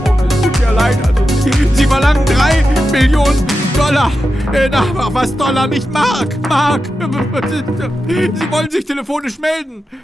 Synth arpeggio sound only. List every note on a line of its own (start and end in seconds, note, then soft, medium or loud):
0.06 0.13 F#4 loud
0.19 0.26 F#3 medium
0.30 0.38 F#3 medium
0.43 0.50 F#4 medium
0.55 0.62 F#3 medium
0.68 0.75 F#3 medium
0.80 1.93 D#4 medium
2.03 2.10 G#4 loud
2.15 2.22 C#4 medium
2.27 2.35 C#4 medium
2.40 2.47 F#4 medium
2.52 2.59 C#4 medium
2.64 2.71 C#4 medium
2.76 3.90 E4 medium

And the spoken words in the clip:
Oh, es tut mir leid. Also, sie, sie verlangen drei Millionen Dollar. Na, was Dollar, nicht Mark. Mark. Sie wollen sich telefonisch melden.